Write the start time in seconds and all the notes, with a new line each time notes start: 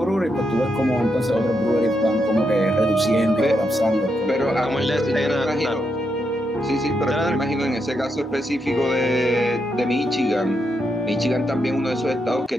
Already playing: B1 F#2 E3 B3 D4
0.29 C#2 G#4
0.64 G#2
0.99 G#3 B4
1.34 B3 C#5
1.68 D#4
2.02 B3
2.35 C#2 D#5
2.70 G#2
3.05 G#3
3.39 B3 C#5
3.73 D#4
4.07 B3 A#4
4.41 C#2 B4
4.77 G#2
5.12 G#3
5.47 B3 A#4
5.83 D#4
6.19 B3
6.54 C#2 G#4
6.89 G#2
7.25 G#3
7.61 B3
7.96 D#4
8.31 B3
8.65 A#1 A#4
9.02 A#2
9.34 G#3 G#4
9.71 A#3 F#4
10.07 D4
10.43 A#3 E4
10.79 A#1 D4
11.16 A#2
11.52 G#3 E4
11.90 A#3 F#4
12.29 D4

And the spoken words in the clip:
breweries, pues tú ves como entonces otros breweries van como que reduciendo y Ve- colapsando. Es como Pero que- Como el de escena, imagino- claro. Sí, sí, pero yo me imagino en ese caso específico de, de Michigan. Michigan también es uno de esos estados que